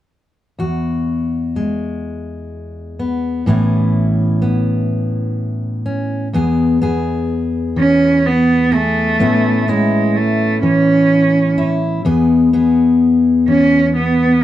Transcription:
0.59 3.46 E2 soft
0.59 3.40 F#4 soft
1.56 3.41 G#3 soft
2.99 3.48 B3 soft
3.46 6.33 A2 medium
3.46 6.27 E3 soft
3.46 4.41 B3 soft
3.46 5.84 C#4 soft
3.46 6.35 E4 medium
4.42 6.27 B3 soft
5.86 6.27 C#4 soft
6.33 9.20 E2 medium
6.33 6.81 B3 soft
6.33 6.81 G#4 soft
6.82 9.20 B3 soft
6.82 8.71 G#4 soft
7.76 10.62 E3 soft
7.76 8.27 C#4 medium
8.26 8.75 B3 medium
8.72 9.70 A3 medium
8.72 9.14 G#4 soft
9.19 12.05 A2 medium
9.19 9.67 B3 soft
9.19 9.68 C#4 soft
9.19 9.69 E4 medium
9.68 10.17 G#3 medium
9.68 12.05 B3 soft
9.68 12.00 C#4 soft
9.68 11.56 E4 soft
10.16 10.63 A3 medium
10.63 11.99 E3 soft
10.63 11.66 C#4 medium
11.58 12.05 E4 medium
12.05 14.44 E2 medium
12.05 12.53 B3 medium
12.05 12.53 G#4 medium
12.53 14.44 B3 soft
12.53 14.42 G#4 medium
13.48 14.44 E3 soft
13.48 13.92 C#4 medium
13.96 14.44 B3 medium

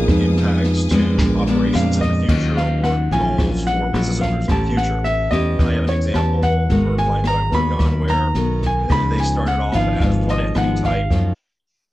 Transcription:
0.00 0.11 F#3 soft
0.00 0.88 B3 medium
0.00 0.11 C#4 soft
0.00 0.88 D#4 medium
0.00 0.11 F4 medium
0.00 0.88 G#4 medium
0.00 0.11 A#4 medium
0.00 0.11 D#5 medium
0.00 0.11 F5 loud
0.00 1.16 F5 medium
0.00 1.17 D#6 medium
0.08 0.87 F2 loud
0.08 0.92 F3 medium
0.08 0.87 G#3 soft
0.08 0.88 B3 soft
0.08 0.88 D#4 medium
0.08 1.17 B4 medium
0.08 2.27 G#5 medium
0.08 kick medium
0.08 cross-stick medium
0.08 snare soft
0.12 0.89 B4 medium
0.36 snare soft
0.63 snare soft
0.91 1.17 F2 medium
0.91 1.43 G#3 medium
0.91 1.43 B3 medium
0.91 1.43 D4 medium
0.91 kick soft
0.91 cross-stick medium
0.91 snare soft
1.18 1.70 A#1 medium
1.18 2.27 A#2 medium
1.18 1.97 G#3 soft
1.18 1.98 B3 soft
1.18 1.98 D4 soft
1.18 2.27 B4 medium
1.18 2.28 A#5 medium
1.18 2.27 D6 medium
1.18 kick medium
1.18 snare soft
1.46 2.25 G#3 medium
1.46 2.26 B3 medium
1.46 2.26 D4 medium
1.46 snare soft
1.74 2.26 F2 loud
1.74 2.03 F5 medium
1.74 cross-stick medium
1.74 snare soft
2.01 2.52 D#5 medium
2.01 kick soft
2.01 snare soft
2.29 3.07 D#2 loud
2.29 3.37 D#3 medium
2.29 3.07 F#3 soft
2.29 3.08 C#4 soft
2.29 3.08 F4 medium
2.29 kick medium
2.29 snare soft
2.29 crash medium
2.57 2.85 F5 medium
2.57 snare soft
2.83 3.12 F#5 medium
2.83 cross-stick medium
2.83 snare soft
3.11 3.37 A#1 medium
3.11 3.90 F#3 medium
3.11 3.90 C#4 medium
3.11 3.91 F4 medium
3.11 3.63 G#5 loud
3.11 kick soft
3.11 snare soft
3.38 3.90 A#1 medium
3.38 4.47 A#2 medium
3.38 kick medium
3.38 cross-stick medium
3.38 snare soft
3.66 4.24 F#5 loud
3.66 snare soft
3.94 4.45 A#1 medium
3.94 4.45 F#3 medium
3.94 4.45 C#4 medium
3.94 4.45 F4 medium
3.94 snare soft
4.21 4.47 F5 medium
4.21 kick soft
4.21 snare soft
4.48 5.28 A1 medium
4.48 5.57 A3 medium
4.48 5.28 C#4 medium
4.48 5.28 G4 medium
4.48 5.28 B4 medium
4.48 4.79 A5 medium
4.48 kick medium
4.48 cross-stick medium
4.48 snare soft
4.77 5.05 F#5 medium
4.77 snare soft
5.04 5.33 E5 medium
5.04 snare soft
5.31 5.57 E2 medium
5.31 6.11 C#4 medium
5.31 6.11 G4 medium
5.31 6.11 B4 medium
5.31 5.88 D#5 loud
5.31 kick soft
5.31 cross-stick medium
5.31 snare soft
5.59 6.11 E2 medium
5.59 6.67 E3 medium
5.59 kick medium
5.59 snare soft
5.86 6.16 C#5 medium
5.86 snare soft
6.14 6.66 E2 medium
6.14 6.51 C#4 medium
6.14 6.51 G4 medium
6.14 6.51 B4 medium
6.14 6.44 A5 medium
6.14 cross-stick medium
6.14 snare soft
6.41 6.94 F#5 medium
6.41 kick soft
6.41 snare soft
6.69 7.49 G#1 loud
6.69 7.78 G#3 medium
6.69 7.25 B3 medium
6.69 7.25 F#4 medium
6.69 7.25 A#4 medium
6.69 kick medium
6.69 snare soft
6.97 7.26 G#5 medium
6.97 snare soft
7.24 7.52 A#5 loud
7.24 cross-stick medium
7.24 snare soft
7.52 7.78 D#2 medium
7.52 8.31 B3 medium
7.52 8.32 F#4 medium
7.52 8.10 B5 loud
7.52 kick soft
7.52 snare soft
7.79 8.31 D#2 medium
7.79 8.89 D#3 medium
7.79 kick medium
7.79 cross-stick medium
7.79 snare soft
8.07 8.60 A#5 loud
8.07 snare soft
8.34 8.87 B1 medium
8.34 8.86 B3 medium
8.34 8.87 F#4 medium
8.34 8.87 A#4 medium
8.34 snare soft
8.62 kick soft
8.62 snare soft
8.66 8.93 G#5 medium
8.90 9.69 C#2 loud
8.90 9.98 C#3 medium
8.90 9.45 F3 soft
8.90 9.46 B3 medium
8.90 9.46 D#4 medium
8.90 9.20 B5 loud
8.90 kick medium
8.90 cross-stick medium
8.90 snare soft
9.17 9.47 G#5 medium
9.17 snare soft
9.45 9.72 F#5 medium
9.45 snare soft
9.72 9.99 G#1 medium
9.72 10.52 F3 medium
9.72 10.52 B3 medium
9.72 10.53 D#4 medium
9.72 10.31 F5 medium
9.72 kick soft
9.72 cross-stick medium
9.72 snare soft
10.00 10.52 G#1 medium
10.00 11.08 G#2 medium
10.00 kick medium
10.00 snare soft
10.28 10.58 D#5 medium
10.28 snare soft
10.55 11.07 G#1 medium
10.55 10.91 F3 medium
10.55 10.91 B3 medium
10.55 10.92 D#4 medium
10.55 10.85 F#5 medium
10.55 cross-stick medium
10.55 snare soft
10.83 11.35 F5 medium
10.83 kick soft
10.83 snare soft
11.10 11.35 F#2 medium
11.10 11.35 F#2 soft
11.10 11.35 F3 medium
11.10 11.35 A#3 medium
11.10 11.35 D#4 medium
11.10 kick medium
11.10 snare soft

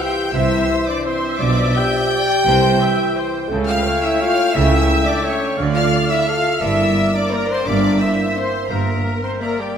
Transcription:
0.00 0.32 E3 medium
0.00 0.35 G4 loud
0.00 0.33 C5 medium
0.00 0.34 E5 medium
0.00 0.33 G5 loud
0.00 0.34 G5 loud
0.00 0.34 G6 loud
0.32 0.63 C2 loud
0.32 0.63 C3 medium
0.32 1.03 E3 medium
0.32 0.88 E4 loud
0.32 1.04 C5 medium
0.32 1.04 C5 loud
0.32 0.85 E5 loud
0.32 0.88 E5 medium
0.32 0.88 E5 loud
0.32 0.87 E6 loud
0.86 1.06 D4 medium
0.86 1.06 D5 loud
0.86 1.05 D5 medium
0.86 0.96 D5 loud
0.86 1.05 D6 loud
1.04 1.39 E3 medium
1.04 1.41 C4 loud
1.04 1.38 C5 medium
1.04 1.41 C5 loud
1.04 1.39 C5 medium
1.04 2.12 E5 loud
1.04 1.39 C6 loud
1.38 1.70 B1 loud
1.38 1.70 B2 loud
1.38 1.75 F3 medium
1.38 1.76 D4 loud
1.38 1.76 D5 medium
1.38 1.76 D5 loud
1.38 1.75 D5 medium
1.38 1.77 D5 loud
1.38 1.77 D6 loud
1.74 2.22 F3 medium
1.74 3.51 G4 loud
1.74 2.22 D5 medium
1.74 3.46 G5 loud
1.74 3.50 G5 loud
1.74 3.47 G5 loud
1.74 3.50 G6 loud
2.12 2.46 D5 loud
2.46 2.75 C2 loud
2.46 2.75 C3 loud
2.46 3.51 E3 medium
2.46 2.80 C5 loud
2.46 3.46 G5 medium
2.80 3.16 E5 loud
3.16 3.50 C5 loud
3.49 3.79 C#2 loud
3.49 3.79 C#3 loud
3.49 4.54 A3 medium
3.49 3.84 A4 medium
3.49 4.52 G5 loud
3.66 4.00 F4 loud
3.66 4.00 F5 loud
3.66 4.01 F5 loud
3.66 4.05 F5 loud
3.66 4.01 F6 loud
3.85 4.55 C#5 loud
4.03 4.21 E4 medium
4.03 4.21 E5 medium
4.03 4.21 E5 loud
4.03 4.21 E6 loud
4.20 4.55 F4 loud
4.20 4.52 F5 loud
4.20 4.53 F5 loud
4.20 4.54 F5 loud
4.20 4.54 F6 loud
4.53 4.83 C#2 loud
4.53 4.83 C#3 loud
4.53 5.22 A3 medium
4.53 5.06 E4 loud
4.53 5.07 E5 loud
4.53 5.06 E5 loud
4.53 5.58 E5 loud
4.53 5.23 G5 medium
4.53 5.06 E6 loud
5.05 5.24 D4 loud
5.05 5.25 D5 loud
5.05 5.24 D5 medium
5.05 5.24 D5 loud
5.05 5.25 D6 loud
5.23 5.57 A3 medium
5.23 5.57 C#4 medium
5.23 5.58 C#5 loud
5.23 5.57 C#5 medium
5.23 5.58 C#5 medium
5.23 5.56 G5 medium
5.23 5.58 C#6 loud
5.57 5.86 D2 loud
5.57 5.86 D3 medium
5.57 6.26 A3 medium
5.57 6.26 D5 loud
5.57 6.26 F5 medium
5.74 6.07 F4 loud
5.74 6.07 F5 loud
5.74 6.11 F5 loud
5.74 6.07 F5 loud
5.74 6.08 F6 loud
6.09 6.27 E4 loud
6.09 6.27 E5 medium
6.09 6.27 E5 loud
6.09 6.28 E5 loud
6.09 6.28 E6 loud
6.27 6.60 A3 medium
6.27 6.61 F4 loud
6.27 6.96 A4 medium
6.27 6.59 F5 loud
6.27 6.60 F5 loud
6.27 6.61 F5 loud
6.27 6.63 F5 medium
6.27 6.61 F6 loud
6.60 6.90 G1 loud
6.60 6.90 G2 medium
6.60 7.30 A#3 medium
6.60 7.14 E4 loud
6.60 7.32 D5 medium
6.60 7.16 E5 loud
6.60 7.14 E5 loud
6.60 7.14 E6 loud
6.95 7.32 A#4 medium
7.13 7.32 D4 loud
7.13 7.32 D5 medium
7.13 7.32 D5 loud
7.13 7.35 D5 loud
7.13 7.33 D6 loud
7.32 7.49 A#3 loud
7.32 7.65 A#3 medium
7.32 7.49 A#4 loud
7.32 7.50 A#4 loud
7.32 7.51 A#4 loud
7.32 7.67 D5 medium
7.32 7.66 D5 medium
7.32 7.50 A#5 loud
7.48 7.66 C4 loud
7.48 7.65 C5 medium
7.48 7.68 C5 loud
7.48 7.66 C5 loud
7.48 7.66 C6 loud
7.65 7.95 G1 loud
7.65 7.94 G2 medium
7.65 7.99 A#3 medium
7.65 8.00 D4 loud
7.65 8.00 A#4 medium
7.65 7.99 D5 loud
7.65 8.02 D5 loud
7.65 8.00 D5 loud
7.65 8.00 E5 medium
7.65 8.00 D6 loud
7.99 8.69 A#3 medium
7.99 8.37 E4 medium
7.99 8.70 C5 medium
7.99 8.36 E5 medium
7.99 8.69 E5 medium
7.99 8.36 E5 medium
7.99 8.38 E5 medium
7.99 8.36 E6 loud
8.35 8.70 C4 loud
8.35 8.70 C5 medium
8.35 8.70 C5 loud
8.35 8.70 C6 loud
8.69 8.99 G1 medium
8.69 8.99 G2 medium
8.69 9.14 A#3 medium
8.69 9.22 A#3 medium
8.69 9.23 A#4 medium
8.69 9.40 A#4 medium
8.69 9.25 A#4 medium
8.69 9.14 E5 medium
8.69 9.23 A#5 medium
9.22 9.40 C4 medium
9.22 9.41 C5 medium
9.22 9.31 C6 medium
9.40 9.77 A#3 medium
9.40 9.59 A#3 medium
9.40 9.58 A#4 medium
9.40 9.60 A#4 medium
9.40 9.62 A#4 medium
9.40 9.77 D5 medium
9.40 9.62 E5 medium
9.40 9.59 A#5 medium
9.58 9.77 G3 medium
9.58 9.76 G4 medium
9.58 9.77 G4 medium
9.58 9.77 D5 medium
9.58 9.77 G5 medium

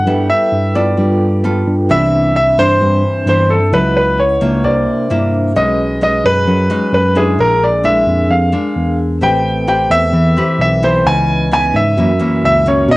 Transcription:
0.00 0.03 E4 soft
0.00 0.94 E4 medium
0.00 0.05 A4 soft
0.00 0.07 B4 soft
0.00 0.26 F#5 medium
0.00 0.09 G5 soft
0.05 0.28 G2 medium
0.05 0.96 G3 medium
0.05 0.52 B3 medium
0.05 0.52 E4 medium
0.05 0.95 A4 soft
0.05 0.52 A4 medium
0.05 0.96 B4 soft
0.05 0.97 G5 medium
0.30 0.76 E5 medium
0.52 0.94 G2 medium
0.75 1.40 B3 medium
0.75 1.40 F4 medium
0.75 1.40 A4 medium
0.75 1.40 D5 medium
0.95 1.62 G2 medium
0.95 1.87 G3 medium
0.95 1.86 F4 soft
0.95 1.87 A4 soft
0.99 1.88 B4 soft
0.99 1.89 G5 soft
1.44 1.73 B3 medium
1.44 1.73 F4 medium
1.44 1.74 A4 medium
1.67 1.88 G2 medium
1.87 2.54 C2 medium
1.87 2.78 C3 medium
1.87 2.35 E3 soft
1.87 2.35 B3 soft
1.87 3.69 C4 soft
1.87 3.67 D4 soft
1.87 2.35 D4 medium
1.87 3.68 B5 soft
1.91 2.35 E5 loud
2.36 2.59 E5 medium
2.58 2.79 G2 medium
2.58 3.23 E3 medium
2.58 3.23 D4 medium
2.58 3.27 C5 loud
2.81 3.02 G2 medium
2.81 3.70 G2 medium
3.27 3.69 G2 medium
3.27 3.56 E3 medium
3.27 3.57 B3 medium
3.27 3.57 D4 medium
3.27 3.49 C5 medium
3.50 3.73 A4 medium
3.70 4.37 C#2 medium
3.70 4.62 C#3 medium
3.70 4.18 F#3 medium
3.70 4.18 B3 medium
3.70 4.61 E4 soft
3.70 4.18 E4 medium
3.70 4.62 B4 soft
3.70 4.63 D#5 soft
3.74 3.95 B4 medium
3.74 4.64 F#5 soft
3.97 4.17 B4 medium
4.20 4.66 C#5 medium
4.41 4.63 C#2 medium
4.41 5.06 A#3 medium
4.41 5.06 D4 medium
4.41 5.07 E4 medium
4.61 4.85 C2 medium
4.61 5.53 C3 medium
4.61 5.52 D4 soft
4.61 5.53 A#4 soft
4.61 5.29 D5 medium
4.65 5.54 C5 soft
4.65 5.55 E5 medium
5.10 5.53 G2 medium
5.10 5.52 A#3 medium
5.10 5.52 D4 medium
5.10 5.52 E4 medium
5.52 6.20 B1 medium
5.52 6.45 B2 medium
5.52 5.98 G#3 medium
5.52 7.33 C#4 soft
5.52 7.34 G#4 soft
5.52 7.35 B4 soft
5.56 5.98 C#4 medium
5.56 5.98 D#4 medium
5.56 5.99 D#5 medium
5.56 7.36 D#5 soft
6.01 6.66 G#3 medium
6.01 6.67 C#4 medium
6.01 6.67 D#4 medium
6.01 6.24 D#5 medium
6.24 6.46 F#2 medium
6.24 6.93 B4 loud
6.47 6.68 F#2 medium
6.47 7.36 F#3 medium
6.70 7.12 G#3 medium
6.70 7.12 C#4 medium
6.70 7.13 D#4 medium
6.93 7.35 F#2 medium
6.93 7.17 B4 medium
7.15 7.81 G#3 medium
7.15 7.81 D4 medium
7.15 7.81 E4 medium
7.15 7.40 G#4 medium
7.36 8.03 A#1 medium
7.36 8.28 A#2 medium
7.36 9.17 D4 soft
7.36 9.18 G#4 soft
7.40 9.19 A#4 soft
7.40 7.63 A#4 loud
7.40 9.20 E6 medium
7.63 7.86 D5 medium
7.83 8.49 G#3 medium
7.83 8.49 D4 medium
7.83 8.49 E4 medium
7.83 8.32 E5 medium
8.07 8.28 F2 medium
8.30 8.51 F2 medium
8.30 8.95 F5 medium
8.52 9.18 G#3 medium
8.52 9.18 D4 medium
8.76 9.19 E2 medium
9.19 9.86 A1 medium
9.19 10.11 A3 medium
9.19 11.00 C4 soft
9.19 9.64 C4 medium
9.19 9.64 G4 medium
9.19 11.01 A4 soft
9.19 9.64 B4 medium
9.23 11.02 B4 soft
9.23 9.67 G5 loud
9.23 11.03 G5 soft
9.67 10.13 C4 medium
9.67 10.13 G4 medium
9.67 10.13 B4 medium
9.67 9.92 G5 medium
9.90 10.12 E2 medium
9.90 10.60 E5 loud
10.13 10.34 E2 medium
10.13 10.81 E3 medium
10.37 10.79 C4 medium
10.37 10.79 G4 medium
10.37 10.79 B4 medium
10.59 11.01 B1 medium
10.59 10.84 E5 loud
10.83 11.47 E3 medium
10.83 11.48 B3 medium
10.83 11.48 D#4 medium
10.83 11.07 C5 medium
11.02 11.70 C#2 medium
11.02 11.95 C#3 medium
11.02 11.93 C#4 soft
11.07 11.96 B4 soft
11.07 11.96 D#5 medium
11.07 11.52 G#5 loud
11.51 11.82 E3 medium
11.51 11.82 B3 medium
11.51 11.82 D#4 medium
11.51 11.73 G#5 loud
11.74 11.95 G#2 medium
11.74 12.44 E5 loud
11.94 12.86 F#2 medium
11.94 12.10 E3 medium
11.94 12.85 C#4 soft
11.94 12.86 F#4 soft
11.98 12.19 F#2 medium
11.98 12.11 A#3 medium
11.98 12.11 C#4 medium
11.98 12.87 A#4 soft
11.98 12.88 E5 medium
12.19 12.62 E3 medium
12.19 12.62 A#3 medium
12.19 12.62 C#4 medium
12.43 12.85 C#2 medium
12.43 12.65 E5 loud
12.66 12.96 D#3 medium
12.66 12.96 A#3 medium
12.66 12.96 C#4 medium
12.66 12.90 C#5 medium
12.86 12.96 B2 loud
12.86 12.96 B2 medium
12.86 12.96 B3 soft
12.86 12.96 C#4 soft
12.86 12.96 A#5 soft
12.91 12.96 D#5 loud

